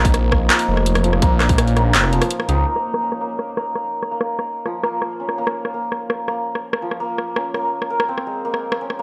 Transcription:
Already playing: A#1 F3 G#3 A#3 C#4 F4 C5 D#5
0.05 kick, open hi-hat
0.14 cross-stick, closed hi-hat
0.32 kick, cross-stick
0.50 A#3, cross-stick, clap, closed hi-hat
0.59 open hi-hat
0.68 F1
0.77 cross-stick
0.86 closed hi-hat
0.95 cross-stick, open hi-hat
1.04 F3, closed hi-hat
1.13 cross-stick
1.22 A#1 A#3, kick, closed hi-hat
1.40 cross-stick, clap, closed hi-hat
1.49 kick, open hi-hat
1.58 C#4, cross-stick, closed hi-hat
1.67 open hi-hat
1.76 A#3, cross-stick, closed hi-hat
1.94 F1, clap, closed hi-hat
2.04 cross-stick
2.12 F3, closed hi-hat
2.22 cross-stick, open hi-hat
2.31 closed hi-hat
2.40 cross-stick
2.48 C#2 D#4, closed hi-hat
2.66 A#3
2.76 C#5, cross-stick
2.94 cross-stick
3.03 C#4
3.12 cross-stick
3.21 A#3
3.39 cross-stick
3.57 A#3, cross-stick
3.75 cross-stick
4.03 cross-stick
4.11 A#3
4.21 cross-stick
4.39 cross-stick
4.65 F3, cross-stick
4.83 A#3, cross-stick
5.02 cross-stick
5.20 C#4
5.29 cross-stick
5.38 A#3
5.47 cross-stick
5.65 cross-stick
5.74 A#3
5.92 cross-stick
6.10 cross-stick
6.28 A#3, cross-stick
6.55 cross-stick
6.73 cross-stick
6.82 F3
6.91 cross-stick
7.00 A#3
7.18 cross-stick
7.36 C#4, cross-stick
7.54 A#3, cross-stick
7.82 cross-stick
7.90 A#4
8.00 cross-stick
8.09 C4
8.18 cross-stick
8.27 G#3
8.45 A#3
8.54 cross-stick
8.72 cross-stick
8.81 C#4
8.90 cross-stick
8.99 A#3

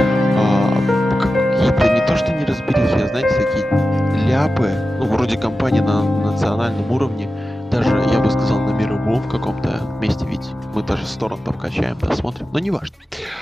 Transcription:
Already playing: C5
0.00 C3 D#3 G3
0.88 A#4
1.35 C5
1.81 D#5
2.74 D5
3.23 C5
3.71 G2 D3 C4
5.71 G2 D3 C4
7.84 C2 C4 D#4 G4
7.88 C5

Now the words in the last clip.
э, какие-то не то что не разберихи, а знаете, такие ляпы, ну, вроде компании на национальном уровне, даже, я бы сказал, на мировом в каком-то месте, ведь мы даже с торрентов качаем, да, смотрим, но неважно.